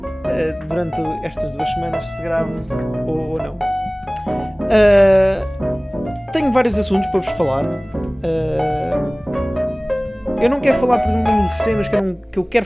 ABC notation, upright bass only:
X:1
M:4/4
L:1/8
Q:"Swing" 1/4=180
K:C#m
V:1 name="Upright bass" clef=bass
C,,4 G,,,4 | F,,,2 ^E,,,2 ^A,,,3 A,,, | B,,,4 F,,,4 | D,,4 G,,,2 ^B,,,2 |
C,,3 B,,, _B,,,4 | D,,2- (3D,, C,, A,,, G,,,3 =D,, | C,,2 B,,,2 ^A,,,4 | D,,4 G,,,4 |
C,,2 E,,2 D,,2 C,,2 |]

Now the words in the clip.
durante estas duas semanas, se grave ou, ou não. Tenho vários assuntos para vos falar. Ah, eu não quero falar, por exemplo, um dos temas que eu, não, que eu quero